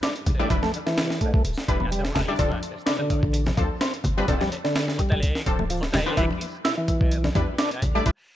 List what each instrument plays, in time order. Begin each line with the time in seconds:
0.03 tonewheel organ D4, snare, closed hi-hat
0.16 closed hi-hat
0.26 808-style bass A1, closed hi-hat, low conga
0.39 synth stab G3 D4 E4 D5, tonewheel organ A3
0.50 808-style bass E1, tonewheel organ E3, synth stab G3 D4 E4 B4, kick, closed hi-hat
0.63 tonewheel organ A3, snare, high conga
0.74 closed hi-hat
0.86 tonewheel organ E3, snare
0.98 snare, closed hi-hat
1.10 snare
1.21 tonewheel organ A3, kick, closed hi-hat
1.34 808-style bass B1, tonewheel organ A3, kick
1.44 808-style bass D1, closed hi-hat
1.58 snare
1.68 808-style bass E1, synth stab G3 D4 E4 B4, kick, closed hi-hat
1.80 tonewheel organ B3, high conga
1.91 tonewheel organ G3, closed hi-hat
2.05 snare
2.15 808-style bass E1, tonewheel organ A3, snare, closed hi-hat, low conga
2.28 synth stab G3 D4 E4 D5
2.39 808-style bass D1, tonewheel organ D3, synth stab F3 C4 D4 A4, kick, closed hi-hat
2.52 high conga
2.63 closed hi-hat
2.86 tonewheel organ D4, snare, closed hi-hat
2.99 tonewheel organ D3
3.10 kick, closed hi-hat
3.23 808-style bass A1, kick
3.34 closed hi-hat
3.46 tonewheel organ C3, snare, high conga
3.57 808-style bass D2, tonewheel organ F3, synth stab F3 C4 D4 A4, kick, closed hi-hat, high conga
3.81 tonewheel organ C4, snare, closed hi-hat
3.94 closed hi-hat
4.04 808-style bass G1, closed hi-hat, low conga
4.17 synth stab F3 C4 D4 B4, tonewheel organ G3
4.28 808-style bass D1, tonewheel organ D3, synth stab F3 C4 D4 A4, kick, closed hi-hat
4.41 tonewheel organ G3, snare, high conga
4.52 closed hi-hat
4.64 tonewheel organ D3, snare
4.76 snare, closed hi-hat
4.88 snare
4.99 tonewheel organ G3, kick, closed hi-hat
5.12 808-style bass A1, tonewheel organ G3, kick
5.23 808-style bass C2, closed hi-hat
5.35 snare
5.46 808-style bass D1, synth stab F3 C4 D4 A4, kick, closed hi-hat
5.59 tonewheel organ A3, high conga
5.70 tonewheel organ F3, closed hi-hat
5.83 snare
5.94 808-style bass D1, tonewheel organ G3, snare, open hi-hat, low conga
6.06 synth stab F3 C4 D4 B4
6.17 808-style bass E1, tonewheel organ E3, synth stab G3 D4 E4 B4, kick, closed hi-hat
6.30 high conga
6.41 closed hi-hat
6.65 tonewheel organ E4, snare, closed hi-hat
6.77 tonewheel organ E3
6.88 kick, closed hi-hat
7.01 808-style bass B1, kick
7.11 closed hi-hat
7.24 tonewheel organ D3, snare, high conga
7.35 808-style bass E2, tonewheel organ G3, synth stab G3 D4 E4 B4, kick, closed hi-hat, high conga
7.58 tonewheel organ D4, snare, closed hi-hat
7.71 closed hi-hat
7.82 808-style bass A1, closed hi-hat, low conga
7.95 synth stab G3 D4 E4 D5, tonewheel organ A3
8.06 808-style bass E1, tonewheel organ E3, synth stab G3 D4 E4 B4, kick, closed hi-hat